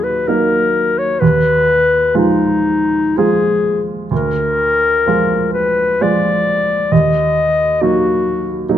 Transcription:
Already playing: D#2 F#3 A#3 D#4
0.03 B4
0.28 F#3 A#3 D#4 A#4
0.99 C#5
1.20 D#2 B4
2.14 F3 G#3 D#4 F4
3.17 F3 G#3 F4 G#4
4.11 D2 A#4
5.06 F3 G#3 F4
5.53 B4
6.01 F3 G#3 F4 D5
6.92 D#2 D#5
7.81 F#3 A#3 D#4 F#4
8.69 F#3 A#3 D#4

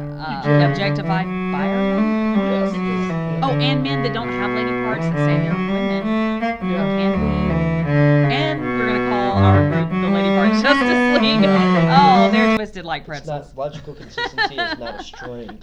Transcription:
0.44 D3
0.64 C#3
0.82 D3
1.03 E3
1.21 F#3
1.58 G3
1.98 A3
2.35 G3
2.72 F#3
3.09 E3
3.46 D3
3.84 C#3
4.21 B2
4.94 E3
5.14 D3
5.31 E3
5.51 F#3
5.68 G3
6.04 A3
6.41 A#3
6.61 F#3
6.77 G3
7.14 D2 F#3
7.50 E3
7.86 D3
8.24 C#3
8.60 B2
9.34 G2
9.54 D3
9.71 E3
9.91 F#3
10.07 G3
10.44 A3
10.64 C#4
10.81 B3
11.20 A3
11.39 G3
11.56 F#3
11.77 E3
11.95 F#3
12.14 G3
12.32 A3

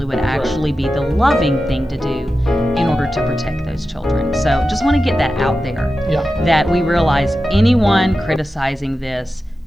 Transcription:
Already playing: A#2
0.12 A3 C4 D#4 F#4
0.23 A2
0.42 A3 C4 D#4 F#4
0.51 F2
0.82 A#1 C4 C#4 F4 G#4 C#5
1.02 A#4
1.11 C#2
1.29 C4 C#4 F4 A#4 D#5
1.40 C2
1.69 A#1
1.98 C#2 B3 D#4 E4 G#4
2.28 B1
2.46 A#3 C#4 E4 G#4
2.57 A#1
2.77 G#5
2.87 G#1 F#5
3.04 F5, muted upright bass stroke
3.15 B1 A#3 C#4 D#4 F#4 D#5
3.44 D#2
3.74 C#2
4.03 B1 A#3 C#4 D#4 G#4
4.21 muted upright bass stroke
4.33 C2 D#5
4.51 F#5
4.61 D#2
4.79 F5, muted upright bass stroke
4.90 F2
5.07 A3 C4 D#4 F#4 D#5
5.19 A2
5.36 A#2 G#3 C4 C#4 G4
5.48 F2 F5
5.78 C2 D#5
5.97 C#5
6.06 C#2 C#5
6.25 D#5
6.35 D2 G#3 C4 C#4 F4
6.53 muted upright bass stroke
6.66 D#2 G3 C4 C#4 F4 F5
6.96 C2 D#5
7.16 C#5
7.25 D#2 C#5
7.44 D#5
7.54 G2
7.83 G#2 A#3 C4 D#4 G4 F5
8.12 A#2 D#5
8.29 A#3 C4 D#4 G4 C#5

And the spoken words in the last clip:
It would actually be the loving thing to do in order to protect those children. So just want to get that out there Yeah. that we realize anyone criticizing this